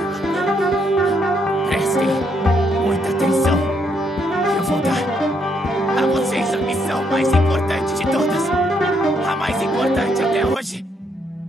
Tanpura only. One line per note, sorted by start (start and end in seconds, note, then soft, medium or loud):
0.00 0.96 G2 medium
0.00 1.44 D3 medium
0.00 0.47 G3 medium
0.47 1.93 G3 medium
0.96 2.90 G2 medium
1.44 3.38 D3 medium
1.93 2.41 G3 medium
2.41 3.87 G3 medium
2.90 4.81 G2 medium
3.39 5.31 D3 medium
3.87 4.34 G3 medium
4.34 5.78 G3 medium
4.82 6.72 G2 medium
5.32 7.18 D3 medium
5.78 6.24 G3 medium
6.24 7.66 G3 medium
6.72 8.60 G2 medium
7.18 9.07 D3 medium
7.66 8.13 G3 medium
8.13 9.55 G3 medium
8.60 10.46 G2 medium
9.07 10.54 D3 medium
9.55 9.99 G3 medium
9.99 10.54 G3 medium
10.47 10.54 G2 medium